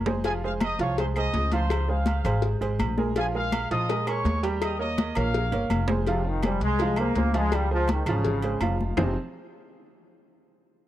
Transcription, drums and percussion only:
0.06 high conga medium
0.06 low timbale medium
0.24 cowbell loud
0.24 high conga soft
0.24 low agogo medium
0.43 high conga soft
0.60 cowbell medium
0.60 high conga loud
0.60 low agogo loud
0.60 claves medium
0.79 cowbell medium
0.79 high conga soft
0.98 cowbell loud
0.98 high conga soft
0.98 low agogo medium
1.16 high conga soft
1.16 low agogo loud
1.16 claves medium
1.34 cowbell medium
1.34 high conga medium
1.34 low timbale medium
1.52 cowbell medium
1.52 high conga medium
1.52 low agogo medium
1.70 cowbell loud
1.70 high conga soft
1.70 low agogo loud
1.70 claves medium
1.89 high conga soft
2.06 cowbell medium
2.06 high conga loud
2.06 low agogo medium
2.24 cowbell medium
2.24 high conga soft
2.24 low conga medium
2.24 low agogo loud
2.24 claves medium
2.42 cowbell loud
2.42 high conga soft
2.61 high conga soft
2.61 low agogo medium
2.79 cowbell medium
2.79 high conga medium
2.79 low agogo loud
2.79 claves medium
2.98 high conga medium
3.16 cowbell loud
3.16 low agogo medium
3.34 high conga soft
3.52 cowbell medium
3.52 high conga loud
3.52 low agogo loud
3.52 claves medium
3.71 cowbell medium
3.71 high conga soft
3.89 cowbell loud
3.89 high conga soft
3.89 low agogo medium
4.07 high conga soft
4.07 low agogo loud
4.07 claves medium
4.25 cowbell medium
4.25 high conga medium
4.25 low timbale medium
4.43 cowbell medium
4.43 low agogo medium
4.62 cowbell loud
4.62 high conga soft
4.62 low agogo loud
4.62 claves medium
4.80 high conga soft
4.98 cowbell medium
4.98 high conga loud
4.98 low agogo medium
5.15 cowbell medium
5.15 high conga soft
5.15 low conga medium
5.15 low agogo loud
5.15 claves medium
5.34 cowbell loud
5.34 high conga soft
5.52 high conga soft
5.52 high timbale medium
5.52 low agogo medium
5.70 cowbell medium
5.70 high conga loud
5.70 low agogo loud
5.70 claves medium
5.88 high conga medium
5.88 low timbale loud
6.07 cowbell loud
6.07 high conga soft
6.07 low agogo medium
6.25 high conga soft
6.43 cowbell medium
6.43 high conga loud
6.43 low agogo loud
6.43 claves medium
6.61 cowbell medium
6.61 high conga soft
6.79 cowbell loud
6.79 high conga soft
6.79 low agogo medium
6.96 high conga soft
6.96 low agogo loud
6.96 claves medium
7.15 cowbell medium
7.15 high conga medium
7.34 cowbell medium
7.34 low agogo medium
7.52 cowbell loud
7.52 high conga soft
7.52 low agogo loud
7.52 claves medium
7.71 high conga soft
7.88 cowbell medium
7.88 high conga loud
7.88 low agogo loud
8.06 cowbell medium
8.06 high conga soft
8.06 low conga medium
8.06 low agogo loud
8.06 claves medium
8.25 cowbell loud
8.25 high conga soft
8.25 low conga medium
8.42 high conga soft
8.42 low agogo medium
8.61 cowbell medium
8.61 high conga medium
8.61 low agogo loud
8.61 claves medium
8.81 high conga medium
8.97 low bongo loud
8.97 low conga loud
8.97 low timbale loud
8.97 claves loud

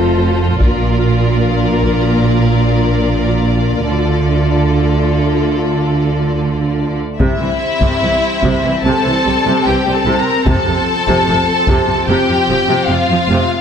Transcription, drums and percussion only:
0.61 taiko medium
1.83 taiko soft
7.20 taiko medium
7.81 taiko medium
8.42 taiko medium
10.47 taiko medium
11.07 taiko medium
11.67 taiko medium

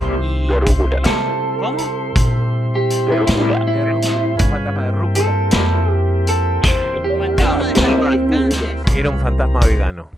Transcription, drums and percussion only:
0.66 kick medium
0.66 closed hi-hat medium
1.04 snare medium
1.04 closed hi-hat medium
1.78 closed hi-hat soft
2.16 kick loud
2.16 closed hi-hat medium
2.90 closed hi-hat soft
3.27 snare medium
3.27 closed hi-hat medium
4.02 snare soft
4.02 closed hi-hat medium
4.39 kick medium
4.39 closed hi-hat medium
5.15 closed hi-hat medium
5.51 snare medium
5.51 closed hi-hat medium
6.27 closed hi-hat medium
6.64 kick loud
6.64 closed hi-hat medium
7.38 kick medium
7.38 snare soft
7.38 closed hi-hat soft
7.75 snare loud
7.75 closed hi-hat medium
8.51 snare soft
8.51 closed hi-hat medium
8.87 kick loud
8.87 closed hi-hat medium
9.62 kick medium
9.62 closed hi-hat medium

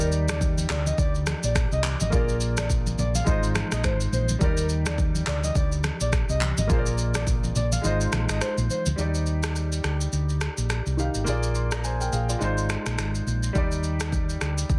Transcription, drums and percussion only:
0.00 shaker medium
0.12 shaker medium
0.29 finger snap loud
0.29 cross-stick loud
0.29 high conga medium
0.29 shaker loud
0.41 kick medium
0.41 shaker medium
0.58 high conga medium
0.58 shaker medium
0.70 finger snap medium
0.70 cross-stick loud
0.70 clap loud
0.70 low conga medium
0.70 shaker soft
0.87 high conga medium
0.87 shaker loud
0.98 kick loud
0.98 shaker medium
1.15 shaker soft
1.27 finger snap medium
1.27 cross-stick loud
1.27 high conga medium
1.27 shaker medium
1.43 shaker loud
1.55 finger snap medium
1.55 kick medium
1.55 cross-stick loud
1.55 shaker medium
1.72 shaker medium
1.84 clap loud
1.84 high conga medium
1.84 shaker medium
2.00 high conga medium
2.00 shaker medium
2.13 kick loud
2.13 low conga medium
2.13 shaker medium
2.29 shaker medium
2.41 shaker medium
2.57 finger snap loud
2.57 cross-stick loud
2.57 high conga medium
2.57 shaker loud
2.70 kick loud
2.70 shaker medium
2.87 high conga medium
2.87 shaker medium
2.98 low conga medium
2.98 shaker soft
3.15 high conga medium
3.15 shaker loud
3.27 kick loud
3.27 shaker medium
3.43 shaker soft
3.55 finger snap medium
3.55 cross-stick loud
3.55 high conga medium
3.55 shaker medium
3.72 finger snap medium
3.72 cross-stick loud
3.72 shaker loud
3.84 finger snap medium
3.84 kick medium
3.84 cross-stick medium
3.84 shaker medium
4.01 shaker medium
4.13 high conga medium
4.13 shaker medium
4.29 high conga medium
4.29 shaker medium
4.41 kick loud
4.41 low conga medium
4.41 shaker medium
4.57 shaker medium
4.69 shaker medium
4.86 finger snap medium
4.86 cross-stick loud
4.86 high conga medium
4.86 shaker loud
4.98 kick loud
4.98 shaker medium
5.15 high conga medium
5.15 shaker medium
5.27 finger snap medium
5.27 cross-stick loud
5.27 clap loud
5.27 low conga medium
5.27 shaker soft
5.44 high conga medium
5.44 shaker loud
5.55 kick loud
5.55 shaker medium
5.72 shaker soft
5.84 finger snap medium
5.84 cross-stick loud
5.84 high conga medium
5.84 shaker medium
6.01 shaker loud
6.13 finger snap medium
6.13 kick medium
6.13 cross-stick loud
6.13 shaker medium
6.29 shaker medium
6.41 clap loud
6.41 high conga medium
6.41 shaker medium
6.58 high conga medium
6.58 shaker medium
6.70 kick loud
6.70 low conga medium
6.70 shaker medium
6.86 shaker medium
6.98 shaker medium
7.15 finger snap loud
7.15 cross-stick loud
7.15 high conga medium
7.15 shaker loud
7.27 kick medium
7.27 low conga medium
7.27 shaker medium
7.44 high conga medium
7.44 shaker medium
7.56 low conga medium
7.56 shaker medium
7.72 high conga medium
7.72 shaker loud
7.84 shaker medium
8.01 shaker soft
8.12 finger snap medium
8.12 cross-stick loud
8.12 high conga medium
8.12 shaker medium
8.29 finger snap medium
8.29 cross-stick loud
8.29 shaker medium
8.41 finger snap medium
8.41 cross-stick loud
8.41 shaker medium
8.58 shaker medium
8.70 high conga medium
8.70 shaker medium
8.86 high conga medium
8.86 shaker medium
8.98 shaker medium
9.15 shaker medium
9.26 shaker medium
9.43 finger snap medium
9.43 cross-stick loud
9.43 shaker medium
9.56 shaker medium
9.72 shaker medium
9.84 finger snap medium
9.84 cross-stick medium
9.84 shaker soft
10.01 shaker medium
10.13 shaker medium
10.29 shaker soft
10.41 finger snap medium
10.41 cross-stick medium
10.41 shaker medium
10.58 shaker medium
10.70 finger snap medium
10.70 cross-stick medium
10.70 shaker medium
10.86 shaker medium
10.99 shaker soft
11.15 shaker medium
11.27 shaker medium
11.43 shaker medium
11.55 shaker medium
11.72 finger snap medium
11.72 cross-stick loud
11.72 shaker medium
11.84 shaker medium
12.01 shaker medium
12.13 shaker soft
12.29 shaker medium
12.41 shaker medium
12.58 shaker soft
12.70 finger snap medium
12.70 cross-stick medium
12.70 shaker medium
12.86 finger snap medium
12.86 cross-stick medium
12.86 shaker medium
12.98 finger snap medium
12.98 cross-stick medium
12.98 shaker medium
13.15 shaker medium
13.27 shaker soft
13.43 shaker medium
13.55 kick loud
13.55 shaker medium
13.72 shaker medium
13.83 shaker medium
14.00 finger snap medium
14.00 cross-stick loud
14.00 shaker medium
14.12 kick medium
14.12 shaker medium
14.29 shaker medium
14.41 finger snap medium
14.41 cross-stick medium
14.41 shaker soft
14.58 shaker medium
14.70 kick loud
14.70 shaker medium

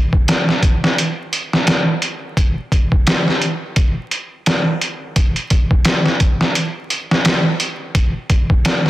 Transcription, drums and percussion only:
0.13 kick medium
0.28 snare loud
0.28 closed hi-hat medium
0.49 snare soft
0.63 kick medium
0.63 closed hi-hat medium
0.84 snare medium
0.98 closed hi-hat medium
1.33 closed hi-hat medium
1.53 snare soft
1.67 snare loud
1.67 closed hi-hat medium
2.02 closed hi-hat medium
2.37 kick loud
2.37 closed hi-hat medium
2.72 kick medium
2.72 closed hi-hat medium
2.92 kick medium
3.07 snare loud
3.07 closed hi-hat medium
3.28 snare soft
3.42 closed hi-hat medium
3.76 kick loud
3.76 closed hi-hat medium
4.11 closed hi-hat medium
4.46 snare loud
4.46 closed hi-hat medium
4.81 closed hi-hat medium
5.16 kick loud
5.16 closed hi-hat medium
5.36 closed hi-hat soft
5.50 kick medium
5.50 closed hi-hat medium
5.71 kick medium
5.85 snare loud
5.85 closed hi-hat medium
6.06 snare soft
6.20 kick medium
6.20 closed hi-hat medium
6.41 snare soft
6.55 closed hi-hat medium
6.90 closed hi-hat medium
7.11 snare soft
7.25 snare loud
7.25 closed hi-hat medium
7.60 closed hi-hat medium
7.95 kick loud
7.95 closed hi-hat medium
8.30 kick medium
8.30 closed hi-hat medium
8.50 kick loud
8.65 snare loud
8.65 closed hi-hat medium
8.86 snare soft

